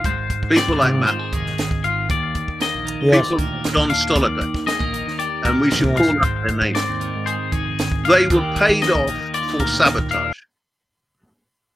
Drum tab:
HH |x-x-x-x-x-x-x-x-|x-x-x-x-x-x-x-x-|x-x-x-x-x-x-x-x-|x-x-x-x-x-x-x-x-|
SD |----o------oo---|----o-------o---|---oo--o----o---|----o-------o---|
BD |o-oo-o----o--o--|o-oo------o--o--|o-oo-o----o--o--|o-oo------o--o--|

HH |x-x-x-x-x-x-x-x-|
SD |----o----o-oo---|
BD |o-oo-o----o--o--|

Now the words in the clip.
people like mm. Matt, yes. people like John Stolliday, and we should yes. call out their names. They were paid off for sabotage